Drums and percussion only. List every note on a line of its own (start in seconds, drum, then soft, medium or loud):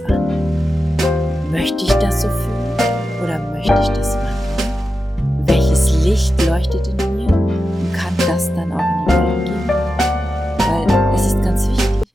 0.09 brush sweep soft
0.99 snare soft
0.99 hi-hat pedal soft
1.88 brush sweep soft
1.88 snare soft
2.79 snare soft
2.79 hi-hat pedal soft
3.68 brush sweep soft
4.58 snare soft
4.58 hi-hat pedal soft
5.48 brush sweep soft
5.48 snare soft
6.39 snare soft
6.39 hi-hat pedal soft
6.99 snare soft
7.29 brush sweep soft
8.19 snare soft
8.19 hi-hat pedal soft
9.09 brush sweep soft
9.09 snare soft
9.99 snare soft
9.99 hi-hat pedal soft
10.59 snare soft
10.88 brush sweep soft
10.88 snare soft
11.78 snare soft
11.78 hi-hat pedal soft